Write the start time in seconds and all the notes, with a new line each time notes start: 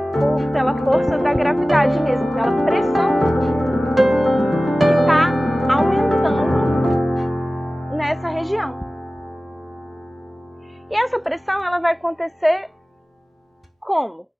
Already playing: F2 F3 A3 E4 G4 E5
0.14 D2 A4
0.27 C4
0.41 D4
0.54 C4
0.66 A#3
0.79 C4
0.92 F3 C5
1.07 D4
1.21 F4
1.33 C4
1.45 F3
1.58 D4
1.69 D2 D5
1.83 C4
1.96 D4
2.08 C4
2.21 A#3
2.33 C4
2.44 F3 G4
2.58 D4
2.70 F4 A4
2.84 C4
2.95 F3 G4
3.09 D4
3.21 E1 E2 A4
3.35 C4
3.47 D4
3.60 C4
3.73 A#3
3.85 C4
3.97 G3 C5
4.12 D4
4.26 C4
4.38 G3
4.52 E3
4.67 D4
4.81 E1 E2 D5
4.97 C4
5.12 D4
5.29 C4
5.45 A#3
5.62 C4
5.78 G3 G4
5.96 D4
6.11 C4 A4
6.30 G3
6.37 F2
6.49 C3 E3
6.62 A3
6.68 D4
6.74 C4
6.84 F4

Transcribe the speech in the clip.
por, pela força da gravidade mesmo, pela pressão que está aumentando nessa região. E essa pressão ela vai acontecer como?